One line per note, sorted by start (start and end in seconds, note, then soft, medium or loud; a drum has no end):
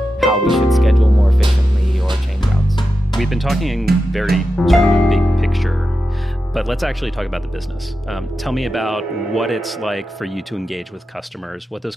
0.00 0.14 A#1 medium
0.00 0.41 F3 soft
0.00 0.45 A#3 soft
0.00 0.50 C#4 soft
0.00 0.50 G4 medium
0.00 0.22 C#5 medium
0.18 muted upright bass stroke soft
0.23 4.30 C5 medium
0.43 2.37 C2 medium
0.43 4.63 F3 soft
0.43 4.71 A#3 soft
0.49 4.73 C4 soft
0.49 brush sweep soft
0.49 snare soft
0.54 4.75 G4 soft
1.43 snare soft
1.43 hi-hat pedal soft
2.08 snare soft
2.41 4.67 G1 medium
2.41 mid tom soft
2.78 mid tom soft
3.13 mid tom medium
3.49 hi-hat pedal soft
3.49 high tom soft
3.88 high tom medium
4.29 high tom medium
4.58 8.58 F2 medium
4.65 8.64 F3 soft
4.70 8.66 F1 medium
4.70 8.70 G#3 soft
4.70 8.69 F5 medium
4.70 kick soft
4.70 ride soft
4.76 8.76 D#4 soft
4.83 8.83 G4 medium
5.56 cymbal swell soft